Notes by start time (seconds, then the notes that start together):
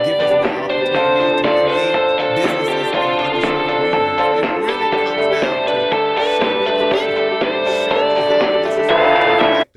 Already playing: G1 G3 B3 D4 G4 D5
0.19 F2 G3 B3 D4 G4, closed hi-hat
0.30 G3 B3 D4 G4
0.42 E2 G2 D3 G3 B3 D4 G4, kick, snare, closed hi-hat
0.56 G3 B3 D4 G4
0.68 D2 G3 B3 D4 G4 C5, closed hi-hat
0.81 G3 B3 D4 G4
0.93 D2 D3 F3 C4 D4 A4, kick, closed hi-hat
1.18 D2 F3, closed hi-hat
1.30 C4 D4 A4
1.43 D2 D3 F3 C4 D4 A4 D5, kick, snare, closed hi-hat
1.68 F3 C4 D4 A4 C5, closed hi-hat
1.94 A1 A4, kick, closed hi-hat
2.18 D2 F3 C4 D4 A4, closed hi-hat
2.43 D3 F3 C4 D4 A4, kick, snare, closed hi-hat
2.56 C4 D4 A4
2.68 F3 C4 D4 G4 A4, closed hi-hat
2.81 C4 D4 A4
2.93 D2 D3 F3 C4 D4 F4 A4, kick, closed hi-hat
3.18 F3, closed hi-hat
3.32 C4 D4 A4
3.43 D3 F3 C4 D4 A4, kick, snare, closed hi-hat
3.67 F3 C4 D4 A4, closed hi-hat
3.81 C4 D4 A4
3.93 D2 A4, kick, closed hi-hat
4.18 F3 C4 D4 A4, closed hi-hat
4.30 C4 D4 A4
4.43 G#1 D3 F3 C4 D4 A4, kick, snare, closed hi-hat
4.56 C4 D4 A4
4.66 G1 G3 D4 G4 A4, closed hi-hat
4.80 G3 D4 G4 A4
4.91 G2 D3 G3 D4 G4 A4, kick, closed hi-hat
5.16 G1 A3, closed hi-hat
5.29 G3 D4 G4 A4
5.42 G1 G2 D3 G3 D4 G4 A4 C5, kick, snare, closed hi-hat
5.66 G3 D4 G4 A4 B4, closed hi-hat
5.92 D2 A4, kick, closed hi-hat
6.16 G1 G3 D4 G4 A4 B4, closed hi-hat
6.41 G2 D3 G3 D4 G4 A4, kick, snare, closed hi-hat
6.54 G3 D4 G4 A4
6.66 G3 A3 D4 G4 A4 B4, closed hi-hat
6.79 G3 D4 G4 A4
6.91 G1 G2 D3 G3 D4 G4 A4, kick, closed hi-hat
7.16 A3, closed hi-hat
7.28 G3 D4 G4 A4
7.41 G2 D3 G3 D4 G4 A4 C5, kick, snare, closed hi-hat
7.66 G3 D4 G4 A4, closed hi-hat
7.91 G1 A4 D5, kick, closed hi-hat
8.16 G3 D4 G4 A4, closed hi-hat
8.28 G3 D4 G4 A4
8.40 G1 G2 D3 G3 D4 G4 A4, kick, snare, closed hi-hat
8.53 G3 D4 G4 A4
8.64 G3 A3 D4 G4 A4, closed hi-hat
8.77 G3 D4 G4 A4
8.89 D2 D3 F3 A3 D4 E4 A4 F5, kick, crash, shaker
9.01 D4 E4 A4
9.14 A3 D4 E4, ride, shaker
9.26 D4 E4 A4, snare, shaker
9.38 D3 F3 A3 D4 E4 A4 E5, snare, ride, shaker